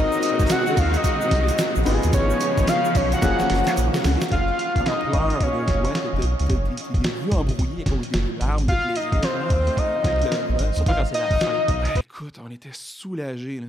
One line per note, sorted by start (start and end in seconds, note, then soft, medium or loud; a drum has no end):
0.00 1.84 D#3 medium
0.00 3.19 G#3 medium
0.00 1.82 C4 medium
0.00 1.84 C4 medium
0.00 1.82 D#4 medium
0.00 1.83 F#4 medium
0.00 1.85 F#4 medium
0.00 1.83 A#4 medium
0.00 0.53 D#5 loud
0.12 shaker medium
0.22 closed hi-hat medium
0.22 tambourine medium
0.22 shaker medium
0.39 0.47 G#1 medium
0.39 kick loud
0.39 closed hi-hat medium
0.39 shaker medium
0.49 0.80 F#5 loud
0.49 snare loud
0.49 closed hi-hat medium
0.49 tambourine medium
0.49 shaker medium
0.66 shaker medium
0.77 0.97 D#2 medium
0.77 0.98 F5 loud
0.77 kick loud
0.77 open hi-hat medium
0.77 tambourine medium
0.77 shaker soft
0.94 1.87 D#5 loud
0.94 closed hi-hat medium
0.94 shaker soft
1.04 kick medium
1.04 closed hi-hat medium
1.04 tambourine medium
1.04 shaker medium
1.21 shaker medium
1.31 1.51 C2 medium
1.31 kick loud
1.31 snare medium
1.31 closed hi-hat medium
1.31 tambourine medium
1.48 closed hi-hat medium
1.48 shaker medium
1.58 snare loud
1.58 closed hi-hat medium
1.58 tambourine medium
1.58 shaker medium
1.75 1.84 A#1 loud
1.75 shaker medium
1.85 1.99 G#1 loud
1.85 4.29 C#3 medium
1.85 4.29 F3 medium
1.85 3.20 B3 medium
1.85 3.21 B3 medium
1.85 3.20 D#4 medium
1.85 3.20 F4 medium
1.85 1.95 G4 medium
1.85 open hi-hat medium
1.85 shaker soft
1.94 3.23 G#4 medium
2.03 2.11 D#2 medium
2.03 closed hi-hat medium
2.03 shaker medium
2.13 2.33 G#1 loud
2.13 2.70 C#5 loud
2.13 kick loud
2.13 closed hi-hat medium
2.13 tambourine medium
2.13 shaker medium
2.30 shaker medium
2.40 closed hi-hat medium
2.40 tambourine medium
2.40 shaker soft
2.58 2.65 G#1 loud
2.58 kick medium
2.58 closed hi-hat medium
2.58 shaker medium
2.67 2.98 F5 loud
2.67 snare loud
2.67 closed hi-hat medium
2.67 tambourine medium
2.67 shaker medium
2.85 shaker medium
2.95 3.15 B1 loud
2.95 3.13 C#5 loud
2.95 kick loud
2.95 open hi-hat medium
2.95 tambourine medium
2.95 shaker soft
3.12 3.74 F#5 loud
3.12 closed hi-hat soft
3.12 shaker medium
3.22 3.35 F#1 loud
3.22 4.30 F3 medium
3.22 4.29 A#3 medium
3.22 4.30 A#3 medium
3.22 4.30 C#4 medium
3.22 4.30 G#4 medium
3.22 kick medium
3.22 snare medium
3.22 closed hi-hat medium
3.22 shaker medium
3.39 3.44 F#1 medium
3.39 snare medium
3.39 shaker medium
3.50 3.63 F#1 medium
3.50 snare medium
3.50 closed hi-hat medium
3.67 snare medium
3.67 closed hi-hat medium
3.67 shaker medium
3.77 3.90 A#1 medium
3.77 closed hi-hat medium
3.77 shaker medium
3.94 snare medium
3.94 shaker medium
4.04 4.17 C#2 loud
4.04 snare loud
4.04 open hi-hat medium
4.04 shaker soft
4.21 snare medium
4.21 closed hi-hat medium
4.21 shaker medium
4.32 4.51 F#1 loud
4.32 4.89 F5 loud
4.32 kick loud
4.32 closed hi-hat medium
4.59 closed hi-hat medium
4.76 4.83 A#1 medium
4.76 kick medium
4.76 closed hi-hat soft
4.86 5.44 D#5 loud
4.86 snare loud
4.86 closed hi-hat medium
5.13 5.33 G#1 medium
5.13 kick loud
5.13 closed hi-hat medium
5.30 closed hi-hat soft
5.41 6.24 C#5 medium
5.41 kick medium
5.41 closed hi-hat medium
5.68 5.87 F#1 medium
5.68 kick medium
5.68 snare medium
5.68 closed hi-hat medium
5.85 closed hi-hat medium
5.95 snare loud
5.95 closed hi-hat medium
6.13 6.20 F1 medium
6.22 6.35 B1 medium
6.22 closed hi-hat medium
6.39 6.47 C#2 medium
6.39 closed hi-hat soft
6.50 6.69 F#1 medium
6.50 kick loud
6.50 closed hi-hat medium
6.77 closed hi-hat medium
6.94 7.02 F#1 medium
6.94 kick medium
6.94 closed hi-hat soft
7.04 snare loud
7.04 closed hi-hat medium
7.32 7.51 G#1 medium
7.32 kick loud
7.32 closed hi-hat medium
7.49 closed hi-hat soft
7.59 kick medium
7.59 closed hi-hat medium
7.77 7.81 F#1 soft
7.86 7.99 F#1 medium
7.86 kick medium
7.86 snare medium
7.86 closed hi-hat medium
8.03 closed hi-hat medium
8.14 8.26 F#1 medium
8.14 snare loud
8.14 closed hi-hat medium
8.41 8.80 G#1 medium
8.41 closed hi-hat medium
8.58 closed hi-hat soft
8.68 8.98 F5 loud
8.68 kick loud
8.68 closed hi-hat medium
8.96 9.25 D#5 loud
8.96 closed hi-hat medium
9.12 9.20 G#1 medium
9.12 kick medium
9.12 closed hi-hat soft
9.23 9.80 C5 medium
9.23 snare loud
9.23 closed hi-hat medium
9.50 9.70 D#2 medium
9.50 kick loud
9.50 closed hi-hat medium
9.67 closed hi-hat soft
9.77 10.60 D#5 medium
9.77 kick medium
9.77 closed hi-hat medium
10.04 10.24 C2 medium
10.04 kick medium
10.04 snare medium
10.04 closed hi-hat medium
10.22 closed hi-hat medium
10.32 snare medium
10.32 closed hi-hat medium
10.49 10.56 A#1 medium
10.59 10.72 G#1 medium
10.59 closed hi-hat medium
10.76 10.84 D#2 medium
10.76 closed hi-hat soft
10.86 11.06 G#1 loud
10.86 11.00 F5 loud
10.86 kick loud
10.86 closed hi-hat medium
11.14 11.92 D#5 loud
11.14 closed hi-hat medium
11.31 11.38 G#1 medium
11.31 kick medium
11.31 closed hi-hat soft
11.41 snare loud
11.41 closed hi-hat medium
11.68 11.88 B1 loud
11.68 kick medium
11.68 closed hi-hat medium
11.85 closed hi-hat soft
11.95 12.01 C#5 medium
11.95 kick medium
11.95 closed hi-hat medium